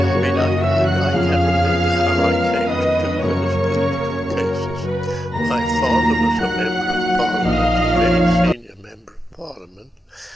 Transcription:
Already playing: F#2 C#3 A#3 C#4 F#4 A#4 C#5 C#6
0.11 F#2 C#3 F#3 C#4 A#4
0.36 D#3 C#4 D#5 D#6
0.61 E3 F#3 A#4 E5 E6
0.86 F#3 C#4 F#5 F#6
1.12 F2 F3 B3 G#4 F5 F6
1.39 C#4
1.65 F3 B4
1.91 C#4
2.17 F2 F3 G#3 C#4 A#4 B4
2.43 C#4
2.69 D#3 G#3 B4 D#5 D#6
2.96 C#4
3.20 F#2 C#3 A#3 A#4 C#5 C#6
3.48 C#4
3.76 C#3 A#4
4.02 C#4
4.28 F#2 C#3 F#3 C#4 A#4
4.55 C#4
4.81 F#3 A#4 B4
5.07 C#4
5.33 D#2 D#3 F#3 A#3 D#4 A#5 A#6
5.60 A#4
5.86 A#2 F#4
6.13 A#4
6.39 F#3 D#4 A#4 F#5 F#6
6.65 A#4
6.93 F#3 F#4
7.18 A#4
7.43 A#1 A#2 F3 D#5 F5 F6
7.69 D#4
7.96 F2 A#4 C#5
8.21 D#4
8.47 D#3 F3 A#3 D#4 A#4 D#5 D#6

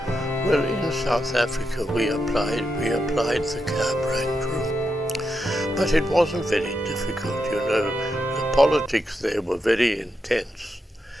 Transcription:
0.05 C3 C4 G4 C5 E5, frame drum
1.29 frame drum
1.86 D3 A3 D4 A4 F5, frame drum
2.15 F4
2.76 G4, frame drum
3.07 A4, frame drum
3.37 frame drum
3.65 C3 C4 E4 C5 E5, frame drum
4.27 G4
4.57 A4, frame drum
4.87 frame drum
5.17 frame drum
5.43 G2 B3 D4 B4 D5, frame drum
5.76 G4
6.35 A4, frame drum
6.64 B4, frame drum
6.94 frame drum
7.23 C3 C4 E4 C5 E5, frame drum
7.84 B4
8.12 C4 E4 C5 E5, frame drum
8.43 frame drum
8.72 frame drum

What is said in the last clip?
Well, in South Africa, we applied we applied the cab rank rule, but it wasn't very difficult. You know, the politics there were very intense,